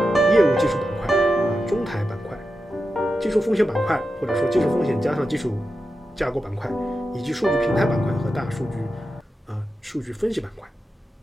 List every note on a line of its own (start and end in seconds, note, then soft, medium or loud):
0.00 1.34 A#2 medium
0.00 1.35 F3 medium
0.00 1.37 G#3 medium
0.00 1.36 D4 medium
0.00 1.37 A#4 medium
0.00 0.24 C5 medium
0.15 0.34 D5 loud
0.36 0.52 B4 medium
0.57 1.20 C5 medium
1.09 2.67 F4 medium
1.09 2.67 G4 medium
1.09 2.66 D5 loud
1.36 4.55 A#2 soft
1.36 4.55 F3 soft
1.36 2.69 G3 soft
1.36 2.71 D4 soft
2.70 4.55 G3 soft
2.70 2.97 D4 soft
2.96 4.52 D4 soft
2.96 4.52 G4 soft
2.96 3.71 A#4 medium
3.75 3.87 C5 medium
4.29 5.83 F4 medium
4.29 5.83 B4 medium
4.29 5.30 D5 medium
4.55 7.69 G2 soft
4.55 7.71 F3 soft
4.55 7.72 G#3 soft
4.55 6.68 B3 medium
6.66 7.71 G3 soft
6.66 7.73 B3 soft
7.44 9.00 F4 medium
7.44 9.00 A#4 medium
7.44 7.72 D5 medium
7.69 9.21 C2 medium
7.69 9.21 G2 soft
7.69 9.21 A#2 soft
7.69 9.21 D#3 soft
7.69 9.21 F3 medium
7.74 9.21 D5 medium